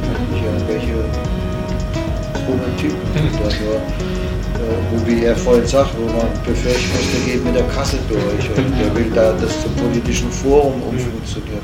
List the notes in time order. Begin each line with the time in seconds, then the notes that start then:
Already playing: F#1 D#4 D#5
0.02 D#4, cabasa
0.15 B3, kick, cross-stick, cabasa
0.28 F#2 D#3 B3 F#4 A#4, cabasa
0.42 F#3
0.59 cabasa
0.70 B3, cabasa
0.85 C#2, cabasa
1.13 B3, cabasa
1.25 F#1 F#3, kick, closed hi-hat, cabasa
1.39 udu, cabasa
1.52 closed hi-hat
1.68 F#1 F#3, cabasa
1.80 closed hi-hat, cabasa
1.95 E4, closed hi-hat, cabasa
2.07 F#1 A#3, kick, closed hi-hat
2.23 closed hi-hat, cabasa
2.35 C#4, cross-stick, closed hi-hat, cabasa
2.48 F#2 E3 A#3 C#4 F#4, cabasa
2.62 F#3, udu
2.78 closed hi-hat, cabasa
2.90 closed hi-hat, cabasa
3.05 F#1 F#3, cabasa
3.18 closed hi-hat
3.33 E4, closed hi-hat, cabasa
3.45 F#1 A#3, kick, closed hi-hat, cabasa
3.61 cabasa
3.73 C#4, closed hi-hat
3.88 F#1, cabasa
4.00 F#3, closed hi-hat, cabasa
4.15 closed hi-hat, cabasa
4.27 F#1, kick, closed hi-hat, udu
4.43 F#3, closed hi-hat, cabasa
4.55 kick, cross-stick, closed hi-hat, cabasa
4.69 F#2 E3 A#3 C#4 E4, cabasa
4.73 F#4
4.82 A#3
4.98 closed hi-hat, udu, cabasa
5.10 C#4, closed hi-hat, cabasa
5.26 F#1, cabasa
5.37 F#3, closed hi-hat
5.53 closed hi-hat, cabasa
5.65 F#1, kick, closed hi-hat, cabasa
5.81 F#3, udu, cabasa
5.93 closed hi-hat
6.08 F#1 E4, cabasa
6.20 B3, closed hi-hat, cabasa
6.35 closed hi-hat, cabasa
6.47 F#1 C#4, kick, closed hi-hat
6.63 closed hi-hat, cabasa
6.75 F#3, cross-stick, closed hi-hat, cabasa
6.89 F#2 E3 G#3 C#4, cabasa
6.93 G#4
7.04 udu
7.18 F#3, closed hi-hat, cabasa
7.31 closed hi-hat, cabasa
7.46 F#1 E4, cabasa
7.58 B3, closed hi-hat
7.73 closed hi-hat, cabasa
7.85 F#1 C#4, kick, closed hi-hat, cabasa
8.01 udu, cabasa
8.13 F#3, closed hi-hat
8.28 F#1, cabasa
8.41 closed hi-hat, cabasa
8.56 F#3, closed hi-hat, cabasa
8.68 F#1, kick, closed hi-hat, udu
8.83 D#4, closed hi-hat, cabasa
8.95 B3, kick, cross-stick, closed hi-hat, cabasa
9.10 F#2 D#3 A#3 B3 F#4, cabasa
9.22 F#4, kick, closed hi-hat
9.38 D#3 A#3 B3 F#4, closed hi-hat, udu, cabasa
9.50 D#4, closed hi-hat, cabasa
9.66 C#2, cabasa
9.78 C#4, closed hi-hat
9.93 G#3, closed hi-hat, cabasa
10.05 F#1 E3 F#3 A#3 F#4 C#5, kick, closed hi-hat, impact, cabasa
10.22 cabasa
10.33 closed hi-hat, cabasa
10.48 F#1 F#3, cabasa